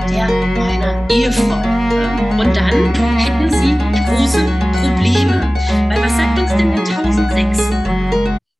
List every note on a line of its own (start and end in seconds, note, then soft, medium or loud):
0.00 0.65 F#1 medium
0.00 0.27 F#3 medium
0.00 1.06 F#3 medium
0.28 0.41 A#4 medium
0.42 0.55 F#4 medium
0.55 0.68 A#3 medium
0.69 1.06 A#1 medium
0.69 0.81 F#5 medium
0.82 1.08 F#3 medium
1.09 2.41 F#1 medium
1.09 1.22 A#4 medium
1.23 1.36 F#4 medium
1.36 1.62 G#3 medium
1.36 1.49 A#3 medium
1.50 1.62 F#5 medium
1.63 1.89 F#3 medium
1.63 2.20 A#3 loud
1.90 2.03 A#4 medium
2.04 2.17 F#4 medium
2.17 2.47 G#3 medium
2.17 2.30 A#3 medium
2.31 2.43 F#5 medium
2.44 3.49 C#2 medium
2.44 2.70 F#3 medium
2.44 2.72 F#3 medium
2.71 2.97 F#3 medium
2.71 2.84 A#4 medium
2.85 2.98 F#4 medium
2.98 3.11 A#3 medium
2.98 3.37 A#3 medium
3.12 3.24 F#5 medium
3.25 3.51 F#3 medium
3.52 4.98 C#2 medium
3.52 3.78 F#3 medium
3.52 3.65 G#4 medium
3.66 3.79 F#4 medium
3.80 3.92 G#3 medium
3.80 4.05 G#3 medium
3.93 4.05 F#5 medium
4.07 4.32 F#3 medium
4.07 4.32 A#3 medium
4.34 5.38 F#3 medium
4.34 4.46 G#4 medium
4.47 4.60 F#4 medium
4.61 4.73 G#3 medium
4.74 4.86 F#5 medium
4.88 5.13 F#3 medium
5.01 5.38 F#2 medium
5.15 5.27 G#4 medium
5.28 5.41 F#4 medium
5.42 6.73 C#2 medium
5.42 5.54 G#3 medium
5.55 5.68 F#5 medium
5.69 5.95 F#3 medium
5.69 5.94 G#3 loud
5.96 6.46 A#3 loud
5.96 6.08 G#4 loud
6.09 6.22 F#4 medium
6.23 6.35 G#3 medium
6.36 6.49 F#5 medium
6.50 6.76 F#3 medium
6.50 6.79 G#3 medium
6.77 7.04 F#3 medium
6.77 6.89 G#4 medium
6.90 7.03 F#4 medium
7.04 7.81 B1 medium
7.04 7.16 G#3 medium
7.04 7.29 G#3 medium
7.17 7.30 F#5 medium
7.31 7.57 F#3 medium
7.31 7.69 G#3 medium
7.58 7.70 G#4 medium
7.71 7.84 F#4 medium
7.85 8.39 F#1 loud
7.85 8.11 F#3 medium
7.85 8.14 F#3 medium
8.12 8.39 G#3 medium
8.12 8.24 A#4 medium
8.25 8.38 F#4 medium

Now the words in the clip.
der meiner Ehefrau. Und dann hätten sie große Probleme. Weil was sagt uns denn der 1006?